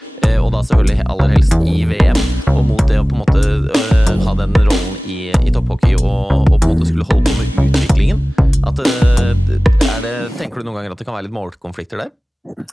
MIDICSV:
0, 0, Header, 1, 3, 480
1, 0, Start_track
1, 0, Tempo, 638298
1, 177, Time_signature, 4, 2, 24, 8
1, 7844, End_track
2, 0, Start_track
2, 0, Title_t, "Analog synth bass"
2, 0, Program_c, 0, 38
2, 177, Note_on_c, 0, 35, 109
2, 486, Note_off_c, 0, 35, 0
2, 544, Note_on_c, 0, 35, 104
2, 841, Note_off_c, 0, 35, 0
2, 896, Note_on_c, 0, 37, 97
2, 1098, Note_off_c, 0, 37, 0
2, 1136, Note_on_c, 0, 40, 103
2, 1446, Note_off_c, 0, 40, 0
2, 1504, Note_on_c, 0, 35, 91
2, 1801, Note_off_c, 0, 35, 0
2, 1856, Note_on_c, 0, 37, 94
2, 2058, Note_off_c, 0, 37, 0
2, 2097, Note_on_c, 0, 37, 112
2, 2406, Note_off_c, 0, 37, 0
2, 2465, Note_on_c, 0, 37, 102
2, 2761, Note_off_c, 0, 37, 0
2, 3056, Note_on_c, 0, 30, 96
2, 3461, Note_off_c, 0, 30, 0
2, 4017, Note_on_c, 0, 35, 106
2, 4326, Note_off_c, 0, 35, 0
2, 4384, Note_on_c, 0, 35, 102
2, 4681, Note_off_c, 0, 35, 0
2, 4736, Note_on_c, 0, 37, 92
2, 4939, Note_off_c, 0, 37, 0
2, 4976, Note_on_c, 0, 40, 96
2, 5286, Note_off_c, 0, 40, 0
2, 5344, Note_on_c, 0, 35, 92
2, 5641, Note_off_c, 0, 35, 0
2, 5696, Note_on_c, 0, 37, 89
2, 5899, Note_off_c, 0, 37, 0
2, 5937, Note_on_c, 0, 37, 109
2, 6246, Note_off_c, 0, 37, 0
2, 6304, Note_on_c, 0, 37, 103
2, 6601, Note_off_c, 0, 37, 0
2, 6896, Note_on_c, 0, 30, 100
2, 7301, Note_off_c, 0, 30, 0
2, 7844, End_track
3, 0, Start_track
3, 0, Title_t, "Drums"
3, 177, Note_on_c, 9, 36, 126
3, 177, Note_on_c, 9, 42, 83
3, 252, Note_off_c, 9, 36, 0
3, 252, Note_off_c, 9, 42, 0
3, 544, Note_on_c, 9, 36, 89
3, 619, Note_off_c, 9, 36, 0
3, 656, Note_on_c, 9, 42, 67
3, 732, Note_off_c, 9, 42, 0
3, 1022, Note_on_c, 9, 36, 103
3, 1097, Note_off_c, 9, 36, 0
3, 1138, Note_on_c, 9, 42, 71
3, 1213, Note_off_c, 9, 42, 0
3, 1503, Note_on_c, 9, 37, 91
3, 1504, Note_on_c, 9, 36, 96
3, 1578, Note_off_c, 9, 37, 0
3, 1579, Note_off_c, 9, 36, 0
3, 1618, Note_on_c, 9, 38, 120
3, 1618, Note_on_c, 9, 42, 76
3, 1693, Note_off_c, 9, 38, 0
3, 1693, Note_off_c, 9, 42, 0
3, 2097, Note_on_c, 9, 36, 126
3, 2097, Note_on_c, 9, 42, 85
3, 2172, Note_off_c, 9, 36, 0
3, 2172, Note_off_c, 9, 42, 0
3, 2464, Note_on_c, 9, 36, 91
3, 2540, Note_off_c, 9, 36, 0
3, 2576, Note_on_c, 9, 42, 68
3, 2651, Note_off_c, 9, 42, 0
3, 2816, Note_on_c, 9, 38, 110
3, 2891, Note_off_c, 9, 38, 0
3, 2942, Note_on_c, 9, 36, 98
3, 3017, Note_off_c, 9, 36, 0
3, 3058, Note_on_c, 9, 42, 70
3, 3133, Note_off_c, 9, 42, 0
3, 3423, Note_on_c, 9, 37, 94
3, 3424, Note_on_c, 9, 36, 97
3, 3498, Note_off_c, 9, 37, 0
3, 3499, Note_off_c, 9, 36, 0
3, 3537, Note_on_c, 9, 38, 117
3, 3538, Note_on_c, 9, 42, 78
3, 3613, Note_off_c, 9, 38, 0
3, 3613, Note_off_c, 9, 42, 0
3, 4017, Note_on_c, 9, 36, 127
3, 4017, Note_on_c, 9, 42, 83
3, 4092, Note_off_c, 9, 36, 0
3, 4092, Note_off_c, 9, 42, 0
3, 4384, Note_on_c, 9, 36, 94
3, 4459, Note_off_c, 9, 36, 0
3, 4496, Note_on_c, 9, 42, 69
3, 4571, Note_off_c, 9, 42, 0
3, 4862, Note_on_c, 9, 36, 98
3, 4937, Note_off_c, 9, 36, 0
3, 4978, Note_on_c, 9, 42, 72
3, 5053, Note_off_c, 9, 42, 0
3, 5343, Note_on_c, 9, 37, 94
3, 5344, Note_on_c, 9, 36, 93
3, 5419, Note_off_c, 9, 36, 0
3, 5419, Note_off_c, 9, 37, 0
3, 5458, Note_on_c, 9, 38, 115
3, 5458, Note_on_c, 9, 42, 74
3, 5533, Note_off_c, 9, 38, 0
3, 5534, Note_off_c, 9, 42, 0
3, 5822, Note_on_c, 9, 38, 72
3, 5897, Note_off_c, 9, 38, 0
3, 5937, Note_on_c, 9, 36, 125
3, 5937, Note_on_c, 9, 42, 84
3, 6012, Note_off_c, 9, 36, 0
3, 6012, Note_off_c, 9, 42, 0
3, 6304, Note_on_c, 9, 36, 93
3, 6380, Note_off_c, 9, 36, 0
3, 6416, Note_on_c, 9, 42, 65
3, 6492, Note_off_c, 9, 42, 0
3, 6656, Note_on_c, 9, 38, 109
3, 6731, Note_off_c, 9, 38, 0
3, 6782, Note_on_c, 9, 36, 102
3, 6857, Note_off_c, 9, 36, 0
3, 6897, Note_on_c, 9, 42, 73
3, 6973, Note_off_c, 9, 42, 0
3, 7263, Note_on_c, 9, 37, 93
3, 7264, Note_on_c, 9, 36, 94
3, 7338, Note_off_c, 9, 37, 0
3, 7339, Note_off_c, 9, 36, 0
3, 7377, Note_on_c, 9, 38, 117
3, 7378, Note_on_c, 9, 42, 76
3, 7452, Note_off_c, 9, 38, 0
3, 7453, Note_off_c, 9, 42, 0
3, 7844, End_track
0, 0, End_of_file